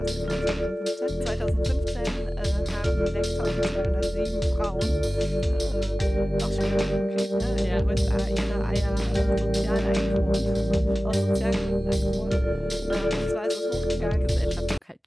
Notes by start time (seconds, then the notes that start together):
Already playing: D1 F4 A4 D5
0.08 closed hi-hat, tambourine
0.28 F4 A4, snare, tambourine
0.33 D5
0.47 snare, closed hi-hat, tambourine
0.86 closed hi-hat, tambourine
1.08 E1, tambourine
1.26 closed hi-hat, tambourine
1.48 kick
1.65 kick, closed hi-hat, tambourine
1.87 closed hi-hat, tambourine
2.04 snare, closed hi-hat, tambourine, triangle
2.44 kick, closed hi-hat, tambourine
2.66 snare, tambourine
2.84 F4 A4 D5, kick, closed hi-hat, tambourine
3.06 closed hi-hat
3.24 closed hi-hat, tambourine
3.43 F4 A4, tambourine
3.48 D5, snare
3.63 snare, closed hi-hat, tambourine
3.85 kick
4.03 closed hi-hat, tambourine
4.25 E1, tambourine
4.42 kick, closed hi-hat, tambourine
4.64 closed hi-hat
4.79 D2 F4 A4, kick, closed hi-hat, tambourine
4.85 D5
5.03 G1, tambourine, triangle
5.21 closed hi-hat, tambourine
5.43 kick, closed hi-hat
5.60 tambourine
5.82 closed hi-hat, tambourine
5.99 G1 G3 G4 A#4 D5, kick, closed hi-hat, tambourine
6.39 closed hi-hat, tambourine
6.59 G3 G4 A#4, tambourine
6.63 D5, snare
6.79 snare, closed hi-hat, tambourine
7.18 closed hi-hat, tambourine
7.40 A1, tambourine
7.58 closed hi-hat, tambourine
7.79 kick
7.97 kick, closed hi-hat, tambourine
8.19 closed hi-hat, tambourine
8.36 snare, closed hi-hat, tambourine, triangle
8.76 kick, closed hi-hat, tambourine
8.97 snare, tambourine
9.14 G3 G4 A#4 D5, kick, closed hi-hat, tambourine
9.38 closed hi-hat
9.54 closed hi-hat, tambourine
9.74 G3 G4 A#4, tambourine
9.79 D5, snare
9.94 snare, closed hi-hat, tambourine
10.16 kick
10.34 closed hi-hat, tambourine
10.55 A1, tambourine
10.73 kick, closed hi-hat, tambourine
10.95 closed hi-hat
11.11 G2 G3 G4 A#4, closed hi-hat, tambourine
11.16 D5
11.35 C2, tambourine, triangle
11.52 D1, snare, closed hi-hat, tambourine
11.92 kick, closed hi-hat, tambourine
12.13 tambourine
12.31 D1 F4 A4 D5, kick, closed hi-hat, tambourine
12.70 closed hi-hat, tambourine
12.90 F4 A4, tambourine
12.95 D5, snare
13.11 snare, closed hi-hat, tambourine
13.50 closed hi-hat, tambourine
13.72 E1, tambourine
13.90 closed hi-hat, tambourine
14.11 kick
14.29 kick, closed hi-hat, tambourine
14.51 closed hi-hat, tambourine
14.69 snare, closed hi-hat, tambourine, triangle